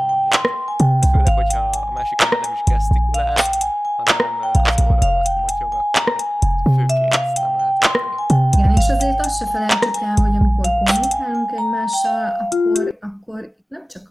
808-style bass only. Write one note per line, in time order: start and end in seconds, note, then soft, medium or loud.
0.00 0.53 C3 loud
0.80 1.02 C3 loud
1.03 1.15 C2 loud
1.15 1.26 C2 loud
1.27 2.06 G#1 loud
2.67 2.90 G#1 loud
2.91 3.70 A#1 loud
4.55 4.77 A#1 loud
4.78 4.90 A#1 loud
4.90 5.01 A#1 loud
5.02 5.81 F1 loud
6.42 6.65 F1 loud
6.66 8.03 C3 loud
8.30 8.52 C3 loud
8.53 8.65 C2 loud
8.65 8.76 C2 loud
8.77 9.56 G#1 loud
10.18 10.40 G#1 loud
10.41 11.20 A#1 loud